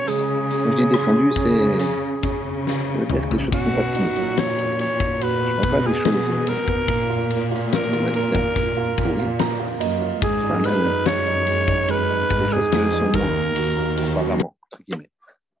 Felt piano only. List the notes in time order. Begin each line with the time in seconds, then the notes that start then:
Already playing: C#4
0.07 G#3
0.51 C#4
0.94 C#4
1.37 C#4
1.80 C#4
2.23 C#4
2.67 C#4
3.10 C#4
3.52 C#4
3.74 B4
3.95 D#4
4.17 F#3
5.21 F#4
5.42 B3
5.63 B3
5.84 B3
6.05 B3
6.26 B3
6.47 B3
6.68 B3
6.88 A#3
7.10 F4
7.31 A#3
7.51 F4
7.72 A#3
7.93 F4
8.14 A#3
8.35 F4
8.56 A#3
8.77 F4
8.98 A#3
9.19 F4
9.39 A#3 A#5
9.60 F4
9.80 A#3 D#5
10.01 F4
10.22 G#3
10.43 D#4
10.64 G#3
10.85 D#4
11.06 G#3
11.27 D#4
11.47 G#3
11.68 D#4
11.88 G#3
12.10 D#4
12.30 G#3
12.52 D#4
12.73 G#3
12.93 D#4
13.14 D#3
13.34 A#3
13.56 F#4
13.77 A#3
13.97 D#3
14.18 F#4